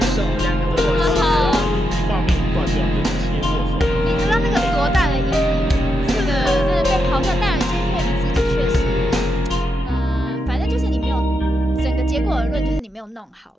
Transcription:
Already playing: F2 D#3 F3 G#3 C4 D#4 F4 G#4 C5
0.01 F1 C4, snare, closed hi-hat, tambourine
0.39 F1 F4, closed hi-hat
0.76 F1 F2 F3 A#3 C4 D#4 F4 G#4 A#4, closed hi-hat
1.15 F1 C4, closed hi-hat
1.53 F1 F3 C4 D#4 F4 G#4, snare, closed hi-hat, tambourine
1.91 F1 G#3, closed hi-hat
2.29 F1 F3 C4 D#4 G#4, kick, closed hi-hat
2.66 F1 G#3 C4 D#4 G#4, closed hi-hat
3.05 F1 C4, snare, closed hi-hat, tambourine
3.42 F1 F4, closed hi-hat
3.80 F1 F2 F3 G3 A#3 C#4 D#4 F4 G4 A#4 C#5, kick, closed hi-hat
4.18 F1 G4, closed hi-hat
4.56 F1 A#3 D#4 F4 G4 C#5 F5, snare, closed hi-hat, tambourine
4.94 F1 C#4, kick, closed hi-hat
5.31 F1 F3 A#3 D#4 G4 D#5, closed hi-hat
5.35 G4 C#5
5.70 F1 C#4, kick, closed hi-hat
6.08 F1 G4, snare, closed hi-hat, tambourine
6.45 F1 F4 C#5, closed hi-hat
6.84 F1 F2 C#3 F3 G#3 C#4 F4 G#4 A#4 C5, closed hi-hat
7.22 F1 G#4, closed hi-hat
7.60 F1 G#3 C#4 F4 G#4 A#4, snare, closed hi-hat, tambourine
7.98 F1 C#4, closed hi-hat
8.36 F1 F3 G#3 C#4 G#4 A#4, kick, closed hi-hat
8.74 F1 C#4 G#4 A#4, kick, closed hi-hat
9.12 F1 G#4, snare, closed hi-hat, tambourine
9.50 F1 F4, closed hi-hat
9.89 C2 C3 D#3 G3 A#3 D#4
10.27 A#3
10.46 C2
10.65 C2 D#4
11.03 C2 A#4
11.40 C2 G3
11.79 C2 D#4
12.16 A#1 A#3
12.54 G1 D#4

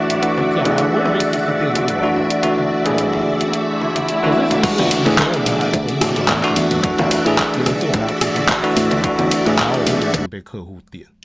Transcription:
Already playing: E3 A3 D4 F#4 D5 E5, downlifter
0.10 closed hi-hat, low conga
0.22 E3 A3 D4 F#4, closed hi-hat
0.38 muted conga, high conga
0.64 E3 A3 D4 G#4, closed hi-hat, muted conga, low conga
0.78 closed hi-hat
1.05 muted conga, high conga
1.20 closed hi-hat
1.33 closed hi-hat, muted conga
1.48 low conga
1.75 closed hi-hat, muted conga, high conga
1.88 closed hi-hat
2.02 E3 A3 D4 F#4, muted conga
2.16 low conga
2.30 closed hi-hat
2.43 E3 A3 D4 F#4, closed hi-hat, muted conga
2.58 high conga
2.70 muted conga
2.84 E3 A3 D4 G#4, closed hi-hat, low conga
2.98 closed hi-hat
3.13 muted conga
3.26 high conga
3.40 closed hi-hat, muted conga
3.53 closed hi-hat, swell
3.81 muted conga
3.95 closed hi-hat, high conga
4.08 closed hi-hat, muted conga
4.23 E3 A3 D4 F#4
4.50 closed hi-hat, muted conga, low conga
4.63 E3 A3 D4 F#4 D5 E5, muted fingered electric bass stroke, kick, closed hi-hat, crash, muted conga
4.78 E2, closed hi-hat, high conga, low conga
4.91 open hi-hat, ride
5.04 A2 E3 A3 D4 G#4, closed hi-hat, muted conga
5.18 kick, clap, closed hi-hat
5.34 closed hi-hat
5.46 B1, open hi-hat, ride, high conga
5.61 closed hi-hat, muted conga
5.73 D2, kick, closed hi-hat
5.88 closed hi-hat
6.01 A2, cross-stick, open hi-hat, ride, muted conga
6.16 muted fingered electric bass stroke, closed hi-hat, high conga
6.28 E2, kick, clap, closed hi-hat
6.43 E3 A3 D4 F#4, clap, closed hi-hat
6.56 E2, open hi-hat, ride, muted conga
6.71 E2, closed hi-hat
6.83 E3 A3 D4 F#4, muted fingered electric bass stroke, kick, closed hi-hat
6.98 E2, closed hi-hat, muted conga, high conga, low conga
7.11 open hi-hat, ride
7.25 A2 E3 A3 D4 G#4, closed hi-hat
7.38 kick, clap, closed hi-hat
7.54 closed hi-hat, muted conga
7.66 B1, kick, cross-stick, open hi-hat, ride, high conga
7.81 closed hi-hat
7.94 A2, kick, closed hi-hat, muted conga
8.09 closed hi-hat
8.21 cross-stick, open hi-hat, ride
8.36 closed hi-hat, high conga
8.48 kick, clap, closed hi-hat, muted conga
8.63 E3 A3 D4 F#4, closed hi-hat
8.76 A2, open hi-hat, ride
8.91 D2, closed hi-hat, muted conga
9.03 E3 A3 D4 F#4, kick, closed hi-hat
9.18 E2, closed hi-hat, high conga, low conga
9.31 open hi-hat, ride
9.45 A2 E3 A3 D4 G#4, closed hi-hat, muted conga
9.59 kick, clap, closed hi-hat
9.74 closed hi-hat
9.86 B1, open hi-hat, ride, muted conga, high conga
10.02 closed hi-hat
10.14 D2, kick, closed hi-hat

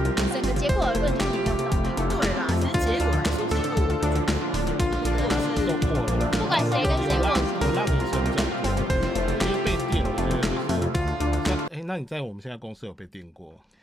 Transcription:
Already playing: C2 C3 F3 G3 F4 G4
0.05 C3, closed hi-hat
0.18 C2 C3, snare, clap, closed hi-hat
0.31 F4
0.44 G1 C4, open hi-hat
0.56 C3, closed hi-hat
0.69 F1 C3 F3 A3 E4 C5, kick, closed hi-hat
0.82 C4, snare, closed hi-hat
0.95 F1 A3, closed hi-hat
1.07 C3, closed hi-hat
1.20 F1 C3 G4, snare, clap, closed hi-hat
1.33 C4, closed hi-hat
1.46 F1 A3, kick, open hi-hat
1.59 C3, closed hi-hat
1.72 F1 C3, kick, closed hi-hat
1.85 C4, closed hi-hat
1.97 F1 A3, closed hi-hat
2.10 C3, closed hi-hat
2.23 F1 C3, snare, clap, closed hi-hat
2.36 C4
2.49 F2 A3, open hi-hat
2.61 C3, closed hi-hat
2.74 D2 A2 D3 D4 F4, kick, closed hi-hat
2.87 F4, closed hi-hat
3.00 D2 D4, closed hi-hat
3.13 D3, closed hi-hat
3.25 D2 D3, snare, clap, closed hi-hat
3.38 F4, closed hi-hat
3.51 D2 D4 A4, open hi-hat
3.64 D3, closed hi-hat
3.77 D2 D3, kick, closed hi-hat
3.90 F4, closed hi-hat
4.03 D2 D4, closed hi-hat
4.15 D3, closed hi-hat
4.28 D2 D3, snare, clap, closed hi-hat
4.41 F4
4.54 D1 D4, open hi-hat
4.67 D3, closed hi-hat
4.79 A#1 A#2 D3 D4 F4, kick, closed hi-hat
4.92 F4, snare, closed hi-hat
5.05 A#1 D4, closed hi-hat
5.18 D3, closed hi-hat
5.31 A#1 D3 D4, snare, clap, closed hi-hat
5.43 F4, closed hi-hat
5.56 A#1 D4, kick, open hi-hat
5.69 D3, closed hi-hat
5.82 A#1 D3, kick, closed hi-hat
5.95 F4, closed hi-hat
6.07 A#1 A#3, closed hi-hat
6.20 D4, closed hi-hat
6.33 A#1 F4, snare, clap, closed hi-hat
6.46 D3
6.59 A#2 D4, open hi-hat
6.72 F4, closed hi-hat
6.84 C2 C3 G3 G4, kick, closed hi-hat
6.97 F4, closed hi-hat
7.10 C2 C4, closed hi-hat
7.23 C3, closed hi-hat
7.36 C2 C3, snare, clap, closed hi-hat
7.49 F4, closed hi-hat
7.61 C2 C4 A#4, open hi-hat
7.74 C3, closed hi-hat
7.87 C2 C3, kick, closed hi-hat
8.00 F4, closed hi-hat
8.13 C2 C4, closed hi-hat
8.25 C3, closed hi-hat
8.38 C2 C3, snare, clap, closed hi-hat
8.51 F4
8.64 G1 C4, open hi-hat
8.77 C3, closed hi-hat
8.90 F1 C3 A3 E4 C5, kick, closed hi-hat
9.02 C4, snare, closed hi-hat
9.15 F1 A3, closed hi-hat
9.28 C3, closed hi-hat
9.41 F1 C3 G4, snare, clap, closed hi-hat
9.53 C4, closed hi-hat
9.66 F1 A3, kick, open hi-hat
9.79 C3, closed hi-hat
9.92 F1 C3, kick, closed hi-hat
10.05 C4, closed hi-hat
10.18 F1 A3, closed hi-hat
10.31 C3, closed hi-hat
10.43 F1 C3, snare, clap, closed hi-hat
10.56 C4
10.69 F2 A3, open hi-hat
10.82 C3, closed hi-hat
10.95 D2 A2 D3 D4 F4, kick, closed hi-hat
11.08 F4, closed hi-hat
11.20 D2 D4, closed hi-hat
11.33 D3, closed hi-hat
11.46 D2 D3, snare, clap, closed hi-hat
11.59 F4, closed hi-hat

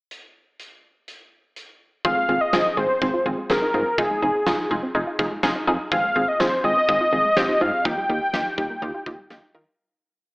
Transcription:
0.11 closed hi-hat
0.60 closed hi-hat
1.08 closed hi-hat
1.56 closed hi-hat
2.05 G#1 F3 C4 F4 G#4 F5, kick
2.17 G#3
2.29 G#1 C4 F4 G#4
2.41 D#5
2.53 G#1 C4 F4 G#4, snare
2.65 F3
2.77 G#1 G#3 C4 F4 G#4 C5
2.89 C4
3.02 G#1 C4 D#4 F4 G#4, kick
3.14 F4
3.26 G#1 F3 C4 F4 G#4
3.38 G#3
3.50 G#1 C4 F4 G#4 A#4, snare
3.62 D#4
3.74 G#2 C4 F4 G#4
3.98 F1 F3 D#4 F4 G#4, kick
4.10 G#3
4.22 F1 C4 D#4 F4 G#4
4.47 F1 D#4 F4 G#4, snare
4.59 F3
4.71 F1 G#3 D#4 F4 G#4
4.83 C4
4.95 F1 D#4 F4 G#4
5.07 F4
5.19 F1 F3 D#4 F4 G#4, kick
5.31 G#3
5.43 F1 C4 D#4 F4 G#4, snare
5.55 D#4
5.67 F2 D#4 F4 G#4
5.92 G#1 F3 C4 F4 G#4 F5, kick
6.04 G#3
6.16 G#1 C4 F4 G#4
6.28 D#5
6.40 G#1 C4 F4 G#4 C5, snare
6.52 F3
6.64 G#1 G#3 C4 F4 G#4 D#5
6.76 C4
6.88 G#1 C4 D#4 F4 G#4, kick
7.01 F4
7.13 G#1 F3 C4 F4 G#4
7.25 G#3
7.37 G#1 C4 F4 G4, snare
7.49 D#4
7.61 G#2 C4 F4 G#4 F5
7.85 D#2 F3 D#4 F4 G4 G5, kick
7.97 G3
8.09 D#2 A#3 D#4 F4 G4
8.33 D#2 D#4 F4 G4, snare
8.46 F3
8.58 D#2 G3 D#4 F4 G4, kick
8.70 A#3
8.82 D#2 D#4 F4 G4
8.94 F4
9.06 D#2 F3 D#4 F4 G4, kick
9.18 G3
9.30 D#2 A#3 D#4 F4 G4, snare
9.43 D#4
9.55 D#3 D#4 F4 A#4

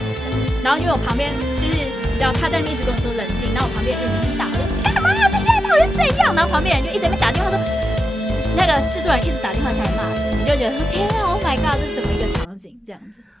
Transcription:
Already playing: C4 A4 C5 E5 A5
0.01 A2
0.16 closed hi-hat, mid tom, cabasa
0.32 A1, closed hi-hat, cabasa
0.48 A1, kick, closed hi-hat, cabasa
0.79 G1, closed hi-hat, cabasa
0.94 A1, closed hi-hat, cabasa
1.10 A1 A#4, kick, snare, clap, closed hi-hat, cabasa
1.26 A1
1.41 C5, closed hi-hat, mid tom, cabasa
1.57 A1, closed hi-hat, cabasa
1.73 G1 G3 A#3 G4 A#4, kick, closed hi-hat, cabasa
2.04 G1, closed hi-hat, mid tom, cabasa
2.20 G1, closed hi-hat, cabasa
2.35 G1, kick, snare, clap, closed hi-hat, cabasa
2.51 G2
2.66 A4, closed hi-hat, mid tom, cabasa
2.82 G1, closed hi-hat, cabasa
2.98 G1, kick, closed hi-hat, cabasa
3.29 F1, closed hi-hat, cabasa
3.45 G1, closed hi-hat, cabasa
3.60 G1 G4, kick, snare, clap, closed hi-hat, cabasa
3.76 G1, mid tom
3.91 E4, closed hi-hat, cabasa
4.07 G1, closed hi-hat, cabasa
4.23 G1 D4, kick, closed hi-hat, cabasa
4.54 G1 F4, closed hi-hat, mid tom, cabasa
4.69 G1, closed hi-hat, cabasa
4.85 G1 G4, kick, snare, clap, closed hi-hat, cabasa
5.01 G2
5.16 closed hi-hat, mid tom, cabasa
5.32 G1, closed hi-hat, cabasa
5.48 G1, kick, closed hi-hat, cabasa
5.79 G1, closed hi-hat, cabasa
5.95 G1, closed hi-hat, cabasa
6.10 G1 D5, kick, snare, clap, closed hi-hat, cabasa
6.26 G1
6.41 closed hi-hat, mid tom, cabasa
6.57 G1 C5, closed hi-hat, cabasa
6.72 A1 A3 A4 C5 E5, kick, closed hi-hat, cabasa
7.04 A1, closed hi-hat, mid tom, cabasa
7.19 A1, closed hi-hat, cabasa
7.35 A1 E5, kick, snare, clap, closed hi-hat, cabasa
7.51 A2
7.66 closed hi-hat, mid tom, cabasa
7.82 A1, closed hi-hat, cabasa
7.98 A1 C5, kick, closed hi-hat, cabasa
8.29 G1, closed hi-hat, cabasa
8.44 A1, closed hi-hat, cabasa
8.60 A1 E5, kick, snare, clap, closed hi-hat, cabasa
8.76 A1, mid tom
8.91 closed hi-hat, cabasa
9.07 A1, closed hi-hat, cabasa
9.23 A1 C5, kick, closed hi-hat, cabasa
9.54 A1, closed hi-hat, mid tom, cabasa
9.70 A1, closed hi-hat, cabasa
9.85 A1 E5, kick, snare, clap, closed hi-hat, cabasa
10.01 A2
10.16 closed hi-hat, mid tom, cabasa
10.32 A1, closed hi-hat, cabasa
10.48 A1 D5, kick, closed hi-hat, cabasa
10.79 G1, closed hi-hat, cabasa
10.94 A1, closed hi-hat, cabasa
11.10 A1 C5, kick, snare, clap, closed hi-hat, cabasa
11.26 A1
11.42 closed hi-hat, mid tom, cabasa
11.57 A1, closed hi-hat, cabasa
11.73 E1 E4 F#4 G#4, kick, closed hi-hat, cabasa
12.04 E1, closed hi-hat, mid tom, cabasa
12.20 E1, closed hi-hat, cabasa
12.35 E1 B4, kick, snare, clap, closed hi-hat, cabasa

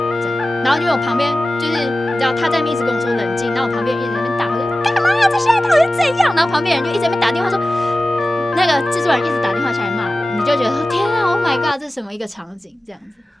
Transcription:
Already playing: A#2 A#3 D#5
0.11 F5
0.39 A5
0.44 G5
0.73 A5
0.77 F5
1.11 D#5
1.45 F5
1.75 G5 A5
2.08 A5
2.12 F5
2.42 G5
2.47 D#5
2.81 F5
3.06 G#5
3.15 G5
3.48 F5
3.73 D5
3.82 C5
4.16 D5
4.50 D#5
4.71 F5
4.75 D#5
4.81 D5
5.33 C5
5.49 A#4
6.77 C5
6.84 A#4
7.45 F5
7.52 D#5
8.18 D5
8.53 C5
8.86 D5
9.17 F5
9.21 D5
9.53 F5
10.06 G5
10.22 F5
10.39 D#5
10.90 C5
11.05 A#4
11.52 A#4 C5

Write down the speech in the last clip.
这样，然后因为我旁边就是你知道他在那边一直跟我说冷静，然后我旁边一直在那边大吼说干嘛？这现在到底是怎样？然后旁边人就一直在那边打电话说。那个制作人一直打电话下来骂人，你就觉得说天啊，Oh my god，这是什么一个场景这样子？